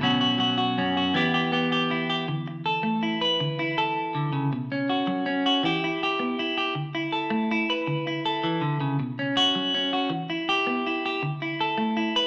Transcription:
0.01 B2 F#3 C#4 F#4
0.21 F#4
0.38 F#3 F#4
0.58 F#4
0.78 F#2 C#4
0.97 F#4
1.14 E3 B3 E4 G4
1.34 G4
1.52 B3 G4
1.72 G4
1.90 E4, muted clean electric guitar stroke
2.10 G4
2.28 D3
2.48 muted clean electric guitar stroke
2.66 A4
2.83 A3
3.03 E4
3.21 B4
3.40 D3
3.59 E4
3.78 A4
4.15 D3
4.33 C#3
4.53 B2
4.72 C#4
4.89 F#4
5.07 F#3
5.26 C#4
5.46 F#4
5.63 E3 E4 G4, muted clean electric guitar stroke
5.84 E4
6.03 G4
6.19 B3
6.39 E4
6.58 G4
6.75 D3
6.95 E4
7.12 A4
7.30 A3
7.51 E4
7.70 B4
7.87 D3
8.07 E4
8.26 A4
8.44 E3
8.61 D3
8.80 C#3
9.00 B2
9.19 C#4
9.37 F#4
9.55 F#3
9.74 C#4
9.93 F#4
10.10 E3
10.30 E4
10.49 G4
10.67 B3
10.87 E4
11.06 G4
11.23 D3
11.42 E4
11.61 A4
11.78 A3
11.97 E4
12.16 B4

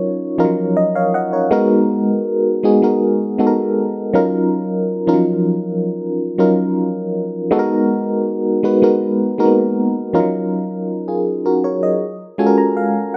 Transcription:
Already playing: F#3 C#4 D#4 F4 A#4 C#5
0.38 F3 C#4 D#4 F4 A#4
0.45 F#3
0.77 D#5
0.95 C#5 F5
1.14 D#5 F#5
1.33 A#4 C#5
1.51 G#3 B3 D#4 F#4 A#4
2.63 G#3 B3 D#4 F#4 G#4
2.82 G#3 B3 D#4 F#4 A#4
3.38 G#3 B3 D#4 F#4 A4
3.47 A#4
4.14 F#3 C#4 D#4 F4 A#4
5.07 F3 C#4 D#4 F4 A#4
5.14 F#3
6.38 F#3 C#4 D#4 F4 A#4
7.51 G#3 B3 D#4 F#4 A4
7.59 A#4
8.63 G#3 B3 D#4 F#4 B4
8.82 G#3 B3 D#4 F#4 A#4
9.38 G#3 A#3 D#4 F#4 A#4
9.45 B3
10.13 F3 C#4 D#4 F4 A#4
10.20 F#3
11.08 F4 G#4
11.46 F#4 A#4
11.64 A#4 C#5
11.83 D#5
12.38 G#3 C#4 F4 F#4 A4 G#5
12.47 A#4
12.58 A#5
12.77 F5

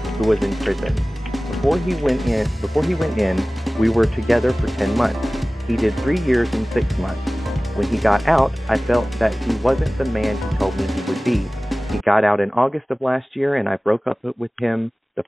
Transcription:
Already playing: G#3 A#3 B3 D#4 F#4 B5
0.04 G#1 F#3 A#3 B3 G#4, snare, ride
0.14 ride
0.23 ride
0.42 snare, ride
0.51 snare, ride
0.60 snare, ride
0.70 snare
0.78 F#3 A#3 B3 G#4, ride
0.89 kick
0.97 G#1 G#3 A#3 B3 D#4 F#4, kick, ride
1.16 ride
1.34 snare, ride
1.44 snare
1.53 G#1 F#3 A#3 B3 G#4, snare, ride
1.63 kick
1.71 snare, ride
1.81 snare
1.90 snare, ride
2.00 ride
2.09 ride
2.18 F#3 A#3 B3 G#4, snare
2.27 kick, open hi-hat
2.36 snare
2.45 D2 D4 F4 A4 C5 E5, kick, ride
2.64 ride
2.74 ride
2.82 snare, ride
2.92 snare
3.01 D2 C4 E4 F4 D5, snare, ride
3.11 ride
3.19 ride
3.37 snare, ride
3.47 snare
3.56 snare, ride
3.66 snare, ride
3.75 C4 E4 F4 D5, snare
3.85 snare, ride
3.94 D2 D4 F4 A4 C5 E5, ride
4.03 kick, ride
4.22 ride
4.30 snare, ride
4.41 snare
4.49 D2, snare, ride
4.59 kick
4.67 snare, ride
4.78 snare, ride
4.81 snare, ride
4.86 C4 E4 F4 D5, snare, ride
4.96 snare, ride
5.04 C2, snare, ride
5.14 C4 E4 F4 D5, ride
5.23 D1, snare, ride
5.33 snare, ride
5.42 C2 C4 D#4 G4 A#4 D5, kick, ride
5.60 ride
5.70 ride
5.78 snare, ride
5.88 snare
5.97 C2 A#3 D4 D#4 C5, snare, ride
6.08 ride
6.16 ride
6.34 ride
6.44 snare
6.52 snare, ride
6.63 snare
6.71 A#3 D4 D#4 C5, ride
6.82 kick
6.90 C2 C4 D#4 G4 A#4 D5, kick, ride
7.08 ride
7.27 snare, ride
7.37 snare
7.45 C2 A#3 D4 D#4 C5, snare, ride
7.56 kick
7.65 ride
7.83 snare, ride
7.92 snare, ride
7.97 snare, ride
8.01 A#1, ride
8.11 A#3 D4 D#4 C5, snare
8.20 G1, ride
8.38 B1 B3 D4 F#4 A4 C#5, kick, ride
8.56 ride
8.67 ride
8.75 snare, ride
8.85 snare
8.93 B1 A3 C#4 D4 B4, snare, ride
9.04 ride
9.12 ride
9.32 ride
9.41 snare
9.49 snare, ride
9.59 snare
9.68 A3 C#4 D4 B4, ride
9.78 kick
9.86 B1 B3 D4 F#4 A4 C#5, kick, ride
10.05 ride
10.23 snare, ride
10.33 snare
10.42 B1 A3 C#4 D4 B4, ride
10.51 kick
10.60 snare, ride
10.70 snare
10.78 D2, snare, ride
10.88 snare, ride
10.97 snare, ride
11.07 A3 C#4 D4 B4, snare, ride
11.16 snare, ride
11.25 snare, ride
11.34 G#1 G#3 B3 D#4 F#4 A#4, kick, ride
11.52 ride
11.63 ride
11.71 snare, ride
11.82 snare
11.89 G#1 F#3 A#3 B3 G#4, snare, ride

